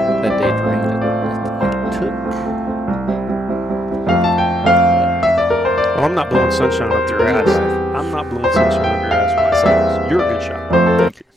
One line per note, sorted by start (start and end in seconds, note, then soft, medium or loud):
0.00 0.07 G3 soft
0.00 0.08 C4 soft
0.00 0.08 E4 soft
0.00 0.30 E5 medium
0.00 0.48 G5 medium
0.07 0.24 G3 soft
0.07 0.24 C4 soft
0.07 0.25 E4 soft
0.25 0.43 G3 soft
0.25 0.43 C4 soft
0.25 0.43 E4 soft
0.30 0.45 D5 medium
0.43 0.63 A1 soft
0.43 1.02 C5 medium
0.64 0.81 A3 soft
0.64 0.82 C4 soft
0.64 0.82 F4 soft
0.83 1.01 A3 soft
0.83 1.01 C4 soft
0.83 1.01 F4 soft
1.01 1.21 A3 soft
1.01 1.21 C4 soft
1.01 1.21 F4 soft
1.01 1.62 D5 medium
1.22 1.40 A3 soft
1.22 1.41 C4 soft
1.22 1.41 F4 soft
1.42 1.61 A3 soft
1.42 1.61 C4 soft
1.42 1.61 F4 soft
1.61 1.83 C2 soft
1.61 3.78 C5 medium
1.82 2.02 A3 soft
1.82 2.02 C4 soft
1.82 2.02 F4 soft
2.04 2.23 A3 soft
2.04 2.23 C4 soft
2.04 2.23 F4 soft
2.25 2.44 A3 soft
2.25 2.44 C4 soft
2.25 2.44 F4 soft
2.45 2.65 A3 soft
2.45 2.65 C4 soft
2.45 2.65 F4 soft
2.67 2.85 A3 soft
2.67 2.85 C4 soft
2.67 2.86 F4 soft
2.88 3.07 C2 soft
3.07 3.26 G3 soft
3.07 3.26 C4 soft
3.07 3.26 E4 soft
3.28 3.46 G3 soft
3.28 3.47 C4 soft
3.28 3.47 E4 soft
3.49 3.67 G3 soft
3.49 3.68 C4 soft
3.49 3.68 E4 soft
3.69 3.88 G3 soft
3.69 3.88 C4 soft
3.69 3.89 E4 soft
3.90 4.08 G3 soft
3.90 4.07 C4 soft
3.90 4.09 E4 soft
4.07 4.62 F2 soft
4.07 4.63 A3 soft
4.07 4.64 C4 soft
4.07 4.65 F4 soft
4.07 4.24 F5 medium
4.24 4.39 A5 medium
4.38 4.67 G5 medium
4.64 6.31 F2 medium
4.64 6.31 A3 soft
4.64 6.32 C4 soft
4.64 6.32 F4 soft
4.64 5.24 F5 medium
5.23 5.38 E5 medium
5.38 5.52 D5 medium
5.50 5.66 A#4 medium
5.65 5.80 C5 medium
5.78 6.35 D5 medium
6.32 7.43 E2 soft
6.32 7.43 G3 soft
6.32 7.44 C4 soft
6.32 6.64 C5 medium
6.62 6.92 A#4 medium
6.91 7.20 C5 medium
7.19 7.34 A#4 medium
7.33 7.48 A4 medium
7.45 8.52 E2 medium
7.45 8.53 G3 soft
7.45 8.54 C4 soft
7.45 8.44 G4 medium
8.44 8.58 C5 medium
8.54 9.61 E2 soft
8.54 9.62 G3 soft
8.54 9.62 A#3 soft
8.54 9.63 C4 soft
8.54 8.84 E5 medium
8.84 9.12 G5 medium
9.11 9.39 F5 medium
9.38 9.52 E5 medium
9.52 9.66 D5 medium
9.63 10.69 E2 medium
9.63 10.70 G3 soft
9.63 10.70 A#3 soft
9.63 10.71 C4 soft
9.63 10.20 E5 medium
10.19 10.73 D5 medium
10.70 11.10 F2 soft
10.70 11.10 F3 soft
10.70 11.10 A3 soft
10.70 11.10 C4 soft
10.70 10.87 C5 medium
10.86 11.00 A4 medium
10.99 11.10 A#4 medium